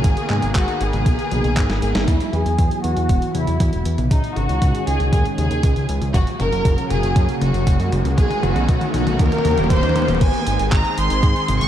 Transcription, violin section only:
0, 0, Header, 1, 2, 480
1, 0, Start_track
1, 0, Tempo, 508475
1, 42, Time_signature, 4, 2, 24, 8
1, 11019, End_track
2, 0, Start_track
2, 0, Title_t, "Violin section"
2, 0, Program_c, 0, 48
2, 0, Note_on_c, 0, 68, 97
2, 521, Note_off_c, 0, 68, 0
2, 521, Note_on_c, 0, 66, 91
2, 744, Note_off_c, 0, 66, 0
2, 763, Note_on_c, 0, 68, 94
2, 1710, Note_off_c, 0, 68, 0
2, 1721, Note_on_c, 0, 68, 79
2, 1944, Note_off_c, 0, 68, 0
2, 1956, Note_on_c, 0, 64, 98
2, 2181, Note_off_c, 0, 64, 0
2, 2198, Note_on_c, 0, 68, 109
2, 2675, Note_on_c, 0, 66, 97
2, 2680, Note_off_c, 0, 68, 0
2, 3124, Note_off_c, 0, 66, 0
2, 3155, Note_on_c, 0, 64, 85
2, 3604, Note_off_c, 0, 64, 0
2, 3878, Note_on_c, 0, 63, 93
2, 4103, Note_off_c, 0, 63, 0
2, 4117, Note_on_c, 0, 66, 104
2, 4597, Note_on_c, 0, 68, 100
2, 4599, Note_off_c, 0, 66, 0
2, 4822, Note_off_c, 0, 68, 0
2, 4839, Note_on_c, 0, 68, 103
2, 4948, Note_off_c, 0, 68, 0
2, 5078, Note_on_c, 0, 68, 94
2, 5526, Note_off_c, 0, 68, 0
2, 5797, Note_on_c, 0, 66, 96
2, 5906, Note_off_c, 0, 66, 0
2, 6039, Note_on_c, 0, 70, 117
2, 6486, Note_off_c, 0, 70, 0
2, 6513, Note_on_c, 0, 68, 102
2, 6963, Note_off_c, 0, 68, 0
2, 6994, Note_on_c, 0, 66, 86
2, 7444, Note_off_c, 0, 66, 0
2, 7720, Note_on_c, 0, 68, 97
2, 7944, Note_off_c, 0, 68, 0
2, 7961, Note_on_c, 0, 66, 94
2, 8426, Note_off_c, 0, 66, 0
2, 8438, Note_on_c, 0, 66, 92
2, 8663, Note_off_c, 0, 66, 0
2, 8679, Note_on_c, 0, 70, 108
2, 9160, Note_off_c, 0, 70, 0
2, 9160, Note_on_c, 0, 72, 103
2, 9495, Note_off_c, 0, 72, 0
2, 9642, Note_on_c, 0, 80, 97
2, 10088, Note_off_c, 0, 80, 0
2, 10121, Note_on_c, 0, 82, 100
2, 10361, Note_off_c, 0, 82, 0
2, 10362, Note_on_c, 0, 84, 109
2, 10924, Note_off_c, 0, 84, 0
2, 10961, Note_on_c, 0, 85, 108
2, 11019, Note_off_c, 0, 85, 0
2, 11019, End_track
0, 0, End_of_file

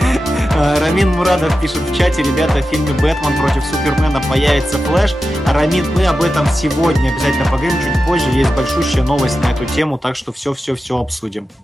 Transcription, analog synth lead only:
0, 0, Header, 1, 2, 480
1, 0, Start_track
1, 0, Tempo, 495868
1, 12, Time_signature, 4, 2, 24, 8
1, 9480, End_track
2, 0, Start_track
2, 0, Title_t, "Analog synth lead"
2, 0, Program_c, 0, 81
2, 11, Note_on_c, 0, 76, 94
2, 692, Note_off_c, 0, 76, 0
2, 971, Note_on_c, 0, 74, 127
2, 1652, Note_off_c, 0, 74, 0
2, 1931, Note_on_c, 0, 72, 126
2, 2613, Note_off_c, 0, 72, 0
2, 2892, Note_on_c, 0, 81, 121
2, 3573, Note_off_c, 0, 81, 0
2, 3612, Note_on_c, 0, 79, 102
2, 3835, Note_off_c, 0, 79, 0
2, 3852, Note_on_c, 0, 79, 110
2, 4298, Note_off_c, 0, 79, 0
2, 4332, Note_on_c, 0, 72, 96
2, 5493, Note_off_c, 0, 72, 0
2, 5771, Note_on_c, 0, 74, 118
2, 6453, Note_off_c, 0, 74, 0
2, 6732, Note_on_c, 0, 82, 124
2, 7452, Note_on_c, 0, 81, 106
2, 7466, Note_off_c, 0, 82, 0
2, 7685, Note_off_c, 0, 81, 0
2, 7691, Note_on_c, 0, 81, 117
2, 8171, Note_on_c, 0, 74, 100
2, 8186, Note_off_c, 0, 81, 0
2, 9371, Note_off_c, 0, 74, 0
2, 9480, End_track
0, 0, End_of_file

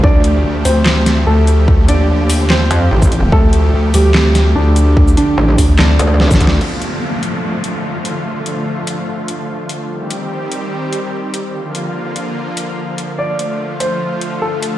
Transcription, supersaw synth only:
0, 0, Header, 1, 2, 480
1, 0, Start_track
1, 0, Tempo, 410959
1, 42, Time_signature, 4, 2, 24, 8
1, 17261, End_track
2, 0, Start_track
2, 0, Title_t, "Supersaw synth"
2, 0, Program_c, 0, 81
2, 0, Note_on_c, 0, 50, 82
2, 0, Note_on_c, 0, 53, 75
2, 0, Note_on_c, 0, 57, 75
2, 41, Note_on_c, 0, 67, 91
2, 7675, Note_off_c, 0, 57, 0
2, 7676, Note_off_c, 0, 50, 0
2, 7676, Note_off_c, 0, 53, 0
2, 7700, Note_off_c, 0, 67, 0
2, 7721, Note_on_c, 0, 50, 76
2, 7721, Note_on_c, 0, 53, 68
2, 7721, Note_on_c, 0, 57, 69
2, 7721, Note_on_c, 0, 65, 82
2, 11523, Note_off_c, 0, 50, 0
2, 11523, Note_off_c, 0, 53, 0
2, 11523, Note_off_c, 0, 57, 0
2, 11523, Note_off_c, 0, 65, 0
2, 11562, Note_on_c, 0, 51, 77
2, 11562, Note_on_c, 0, 55, 69
2, 11562, Note_on_c, 0, 60, 72
2, 11562, Note_on_c, 0, 67, 86
2, 13463, Note_off_c, 0, 51, 0
2, 13463, Note_off_c, 0, 55, 0
2, 13463, Note_off_c, 0, 60, 0
2, 13463, Note_off_c, 0, 67, 0
2, 13482, Note_on_c, 0, 50, 77
2, 13482, Note_on_c, 0, 53, 69
2, 13482, Note_on_c, 0, 58, 70
2, 13482, Note_on_c, 0, 65, 86
2, 15383, Note_off_c, 0, 50, 0
2, 15383, Note_off_c, 0, 58, 0
2, 15383, Note_off_c, 0, 65, 0
2, 15402, Note_on_c, 0, 50, 77
2, 15402, Note_on_c, 0, 57, 72
2, 15402, Note_on_c, 0, 65, 86
2, 17261, Note_off_c, 0, 50, 0
2, 17261, Note_off_c, 0, 53, 0
2, 17261, Note_off_c, 0, 57, 0
2, 17261, Note_off_c, 0, 65, 0
2, 17261, End_track
0, 0, End_of_file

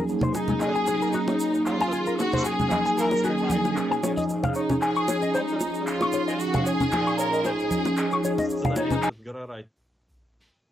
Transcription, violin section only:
0, 0, Header, 1, 2, 480
1, 0, Start_track
1, 0, Tempo, 526316
1, 77, Time_signature, 4, 2, 24, 8
1, 8297, End_track
2, 0, Start_track
2, 0, Title_t, "Violin section"
2, 0, Program_c, 0, 48
2, 315, Note_on_c, 0, 63, 75
2, 539, Note_off_c, 0, 63, 0
2, 552, Note_on_c, 0, 68, 87
2, 1032, Note_on_c, 0, 63, 80
2, 1034, Note_off_c, 0, 68, 0
2, 1514, Note_off_c, 0, 63, 0
2, 1515, Note_on_c, 0, 65, 88
2, 1962, Note_off_c, 0, 65, 0
2, 1998, Note_on_c, 0, 66, 89
2, 2237, Note_off_c, 0, 66, 0
2, 2244, Note_on_c, 0, 68, 96
2, 2720, Note_off_c, 0, 68, 0
2, 2723, Note_on_c, 0, 70, 97
2, 2960, Note_off_c, 0, 70, 0
2, 2966, Note_on_c, 0, 68, 91
2, 3681, Note_off_c, 0, 68, 0
2, 4155, Note_on_c, 0, 63, 72
2, 4379, Note_off_c, 0, 63, 0
2, 4392, Note_on_c, 0, 68, 87
2, 4841, Note_off_c, 0, 68, 0
2, 4868, Note_on_c, 0, 63, 82
2, 5352, Note_off_c, 0, 63, 0
2, 5360, Note_on_c, 0, 65, 86
2, 5805, Note_off_c, 0, 65, 0
2, 5833, Note_on_c, 0, 66, 89
2, 6075, Note_off_c, 0, 66, 0
2, 6076, Note_on_c, 0, 68, 98
2, 6556, Note_off_c, 0, 68, 0
2, 6560, Note_on_c, 0, 70, 98
2, 6798, Note_off_c, 0, 70, 0
2, 6804, Note_on_c, 0, 68, 91
2, 7521, Note_off_c, 0, 68, 0
2, 7996, Note_on_c, 0, 63, 90
2, 8297, Note_off_c, 0, 63, 0
2, 8297, End_track
0, 0, End_of_file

